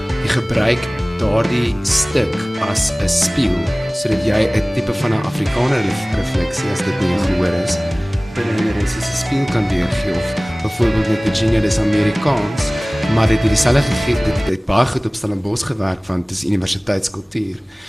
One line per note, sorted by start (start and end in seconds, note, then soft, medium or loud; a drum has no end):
0.09 0.30 C3 medium
0.09 0.31 D3 medium
0.09 0.31 F#3 medium
0.09 0.31 A3 medium
0.09 0.31 C4 medium
0.09 0.31 D4 medium
0.09 1.62 A4 medium
0.09 kick loud
0.09 open hi-hat medium
0.31 muted clean electric guitar stroke medium
0.31 muted distorted electric guitar stroke soft
0.31 muted picked electric bass stroke soft
0.31 open hi-hat soft
0.54 0.96 C2 medium
0.54 0.98 C3 loud
0.54 muted distorted electric guitar stroke soft
0.54 snare loud
0.54 open hi-hat medium
0.76 0.98 D3 medium
0.76 0.98 F#3 medium
0.76 0.98 A3 medium
0.76 0.99 D4 medium
0.76 open hi-hat soft
0.98 1.20 F2 medium
0.98 1.20 F3 loud
0.98 muted distorted electric guitar stroke soft
0.98 kick medium
0.98 open hi-hat medium
1.21 1.63 D2 medium
1.21 1.65 D3 loud
1.21 muted distorted electric guitar stroke medium
1.21 kick medium
1.21 open hi-hat soft
1.43 1.66 D3 medium
1.43 1.65 F#3 medium
1.43 1.65 A3 loud
1.43 1.65 D4 medium
1.43 snare loud
1.43 open hi-hat medium
1.65 1.87 G2 medium
1.65 1.87 G3 loud
1.65 muted distorted electric guitar stroke soft
1.65 kick loud
1.65 open hi-hat soft
1.87 2.30 D2 medium
1.87 2.32 D3 medium
1.87 2.11 D3 medium
1.87 2.10 F#3 medium
1.87 2.09 A3 medium
1.87 2.09 D4 medium
1.87 kick loud
1.87 open hi-hat medium
1.91 2.13 F#4 medium
2.10 2.57 A4 medium
2.10 muted distorted electric guitar stroke soft
2.10 open hi-hat soft
2.32 2.75 A2 medium
2.32 2.77 A3 loud
2.32 muted distorted electric guitar stroke soft
2.32 snare medium
2.32 open hi-hat medium
2.55 2.76 D3 medium
2.55 2.76 F#3 medium
2.55 2.76 A3 medium
2.55 2.76 D4 medium
2.55 2.89 E5 loud
2.55 open hi-hat soft
2.76 2.98 D2 medium
2.76 2.98 D3 loud
2.76 muted distorted electric guitar stroke soft
2.76 kick medium
2.76 open hi-hat medium
2.90 2.99 D5 medium
2.99 3.41 F2 medium
2.99 3.43 F3 medium
2.99 3.22 D5 medium
2.99 muted distorted electric guitar stroke soft
2.99 kick medium
2.99 open hi-hat soft
3.21 3.45 D3 loud
3.21 3.45 F#3 medium
3.21 3.44 A3 medium
3.21 3.44 D4 medium
3.21 3.44 E5 medium
3.21 snare loud
3.21 open hi-hat medium
3.44 3.66 G2 medium
3.44 3.66 G3 loud
3.44 3.67 E5 loud
3.44 muted distorted electric guitar stroke soft
3.44 kick medium
3.44 open hi-hat soft
3.66 3.88 C3 medium
3.66 3.89 D3 medium
3.66 3.88 F#3 medium
3.66 3.88 A3 medium
3.66 3.89 C4 loud
3.66 3.87 D4 loud
3.66 4.97 D5 medium
3.66 kick loud
3.66 open hi-hat medium
3.88 muted distorted electric guitar stroke soft
3.88 muted picked electric bass stroke soft
3.88 muted clean electric guitar stroke medium
3.88 open hi-hat soft
4.11 4.53 C2 medium
4.11 4.56 C3 loud
4.11 muted distorted electric guitar stroke soft
4.11 snare loud
4.11 open hi-hat medium
4.33 4.54 D3 medium
4.33 4.54 F#3 medium
4.33 4.54 A3 medium
4.33 4.55 D4 medium
4.33 open hi-hat soft
4.55 4.98 G2 medium
4.55 5.00 G3 loud
4.55 muted distorted electric guitar stroke soft
4.55 kick loud
4.55 open hi-hat medium
4.78 muted distorted electric guitar stroke soft
4.78 open hi-hat soft
5.00 5.42 D3 medium
5.00 5.23 D3 medium
5.00 5.22 F#3 medium
5.00 5.22 A3 medium
5.00 5.45 D4 loud
5.00 5.21 D4 medium
5.00 open hi-hat medium
5.00 high tom medium
5.12 mid tom medium
5.22 muted distorted electric guitar stroke soft
5.22 snare medium
5.22 open hi-hat soft
5.35 snare medium
5.45 6.56 C3 medium
5.45 6.58 C3 medium
5.45 5.63 C3 medium
5.45 6.56 G3 medium
5.45 6.56 C4 loud
5.45 6.56 E4 medium
5.45 6.56 G4 loud
5.45 5.67 E5 medium
5.45 kick loud
5.45 crash loud
5.45 ride medium
5.67 6.55 G4 medium
5.67 6.14 F#5 loud
5.67 ride medium
5.90 6.24 A2 medium
5.90 6.33 E4 medium
5.90 snare loud
5.90 ride medium
6.12 7.24 G3 medium
6.12 6.34 E5 medium
6.12 kick medium
6.12 ride medium
6.24 6.41 C3 medium
6.34 7.02 E4 medium
6.34 6.57 C5 medium
6.34 kick loud
6.34 ride medium
6.57 6.75 C3 medium
6.57 6.77 C3 medium
6.57 6.78 G3 medium
6.57 6.79 C4 medium
6.57 6.79 E4 medium
6.57 7.24 G4 medium
6.57 6.78 G4 medium
6.57 6.78 A4 medium
6.57 ride medium
6.78 7.23 C3 medium
6.78 7.23 G3 medium
6.78 7.23 C4 medium
6.78 7.25 C4 medium
6.78 7.24 E4 medium
6.78 7.24 G4 medium
6.78 7.01 B4 medium
6.78 snare loud
6.78 ride medium
6.91 7.08 C3 medium
7.01 7.25 E4 medium
7.01 7.25 C5 medium
7.01 ride medium
7.23 8.34 G2 loud
7.23 7.42 G2 medium
7.23 8.36 G2 medium
7.23 8.35 D3 medium
7.23 8.35 G3 medium
7.23 8.35 A#3 loud
7.23 8.34 D4 loud
7.23 7.87 D5 medium
7.23 kick loud
7.23 ride loud
7.46 8.35 G4 medium
7.46 ride medium
7.68 8.02 E2 medium
7.68 8.11 D4 medium
7.68 snare loud
7.68 ride medium
7.90 8.80 G3 medium
7.90 kick medium
7.90 ride medium
8.02 8.20 G2 medium
8.13 8.80 D4 medium
8.13 kick loud
8.13 ride loud
8.35 8.53 G2 medium
8.35 8.56 G2 medium
8.35 8.57 D3 medium
8.35 8.57 G3 medium
8.35 8.57 A#3 medium
8.35 8.57 D4 medium
8.35 8.81 G4 medium
8.35 ride medium
8.58 8.79 G2 medium
8.58 8.80 D3 medium
8.58 8.80 G3 medium
8.58 8.80 A#3 medium
8.58 8.80 D4 medium
8.58 snare loud
8.58 ride loud
8.69 8.78 C2 medium
8.80 9.32 B1 loud
8.80 9.91 B2 medium
8.80 9.02 B2 medium
8.80 9.91 F#3 medium
8.80 9.92 B3 loud
8.80 9.92 D4 medium
8.80 kick loud
8.80 ride medium
9.02 10.15 B2 medium
9.02 9.26 E5 medium
9.02 ride loud
9.25 10.14 A4 medium
9.25 9.67 F#5 loud
9.25 ride medium
9.47 9.82 A1 medium
9.47 9.90 D4 medium
9.47 snare loud
9.47 ride medium
9.70 10.82 F#3 medium
9.70 9.91 E5 loud
9.70 kick medium
9.70 ride medium
9.82 9.99 B1 medium
9.92 10.13 B2 medium
9.92 10.14 F#3 medium
9.92 10.14 B3 medium
9.92 10.57 D4 medium
9.92 10.13 D4 medium
9.92 10.38 D5 medium
9.92 kick loud
9.92 ride medium
10.14 10.32 B1 medium
10.14 10.59 B2 medium
10.14 10.59 F#3 medium
10.14 10.58 B3 medium
10.14 10.58 D4 medium
10.14 11.03 A4 medium
10.14 ride medium
10.37 11.47 A3 medium
10.37 10.79 F#5 loud
10.37 snare loud
10.37 ride medium
10.49 10.66 E2 medium
10.59 10.81 D4 medium
10.59 ride medium
10.81 10.99 A1 loud
10.81 11.91 A2 medium
10.81 11.93 A2 medium
10.81 11.92 E3 medium
10.81 11.92 A3 medium
10.81 11.91 C#4 loud
10.81 11.90 E4 loud
10.81 12.11 C#5 medium
10.81 kick loud
10.81 ride medium
11.03 11.89 A4 medium
11.03 ride medium
11.25 11.59 F#1 medium
11.25 11.68 E4 medium
11.25 snare loud
11.25 ride medium
11.47 12.56 A3 medium
11.47 kick medium
11.47 ride medium
11.59 11.76 A1 medium
11.69 12.33 E4 medium
11.69 kick loud
11.69 ride loud
11.83 snare soft
11.90 12.10 A1 medium
11.90 12.12 A2 medium
11.90 12.12 E3 medium
11.90 12.13 A3 medium
11.90 12.14 C#4 medium
11.90 12.13 E4 medium
11.90 12.57 A4 medium
11.90 ride medium
12.13 12.57 A2 medium
12.13 12.57 E3 medium
12.13 12.57 A3 medium
12.13 12.57 C#4 medium
12.13 12.58 C#4 loud
12.13 12.59 E4 loud
12.13 snare loud
12.13 ride loud
12.26 12.43 A1 medium
12.34 12.58 E4 medium
12.34 ride medium
12.57 12.76 D2 loud
12.57 13.01 D3 medium
12.57 13.01 D3 loud
12.57 13.03 E3 medium
12.57 13.02 E3 loud
12.57 13.03 A3 medium
12.57 13.03 A3 loud
12.57 13.03 D4 medium
12.57 13.02 D4 loud
12.57 13.04 A4 medium
12.57 14.49 A4 medium
12.57 14.35 D5 medium
12.57 14.49 E5 medium
12.57 14.35 D6 medium
12.57 kick loud
12.57 crash loud
12.57 crash medium
12.57 shaker medium
12.61 12.82 D5 medium
12.81 13.03 C#5 medium
12.81 shaker medium
12.93 13.18 D2 medium
13.02 13.24 D3 medium
13.02 13.23 D3 medium
13.02 13.25 E3 medium
13.02 13.26 A3 medium
13.02 13.25 A3 loud
13.02 13.25 D4 medium
13.02 13.26 A4 loud
13.02 13.49 E5 medium
13.02 snare loud
13.02 crash medium
13.02 shaker medium
13.24 13.43 A1 loud
13.24 13.45 D3 medium
13.24 13.46 D3 medium
13.24 13.46 E3 medium
13.24 13.47 A3 medium
13.24 13.47 D4 medium
13.24 13.48 A4 medium
13.24 kick medium
13.24 shaker loud
13.38 shaker soft
13.46 13.89 D3 loud
13.46 13.91 D3 medium
13.46 13.89 E3 loud
13.46 13.91 E3 medium
13.46 13.90 A3 loud
13.46 13.92 A3 loud
13.46 13.90 D4 loud
13.46 13.92 D4 loud
13.46 13.91 A4 loud
13.46 14.12 E5 loud
13.46 kick loud
13.46 crash medium
13.46 shaker medium
13.59 13.76 C#2 loud
13.69 kick medium
13.69 shaker loud
13.90 14.18 C#2 medium
13.90 14.12 D3 medium
13.90 14.12 D3 loud
13.90 14.12 E3 medium
13.90 14.13 E3 loud
13.90 14.13 A3 medium
13.90 14.13 A3 loud
13.90 14.13 D4 medium
13.90 14.14 D4 loud
13.90 14.14 A4 loud
13.90 snare loud
13.90 crash medium
13.90 shaker medium
14.13 14.35 D3 medium
14.13 14.35 E3 medium
14.13 14.35 A3 medium
14.13 14.36 A3 medium
14.13 14.36 D4 loud
14.13 14.36 A4 loud
14.13 14.38 D5 medium
14.13 kick medium
14.13 shaker loud
14.25 14.34 D2 loud
14.25 shaker soft
14.35 14.49 C#2 medium
14.35 14.49 C#3 medium
14.35 14.49 C#3 loud
14.35 14.49 E3 medium
14.35 14.49 E3 loud
14.35 14.49 A3 loud
14.35 14.49 C#4 medium
14.35 14.49 C#4 loud
14.35 14.49 A4 loud
14.35 14.49 C#5 medium
14.35 14.49 C#6 medium
14.35 kick loud
14.35 crash medium
14.35 shaker medium
14.39 14.49 E5 medium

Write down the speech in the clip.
jy gebruik daardie stuk as 'n spieël sodat jy 'n tipe van 'n Afrikaner refleksie as dit nou jou mm. gehoor is binne 'n Russiese spieël kan weergee of byvoorbeeld met Virginia dis Amerikaans maar dit het dieselfde dit het baie goed op Stellenbosch gewerk want dit is universiteitskultuur.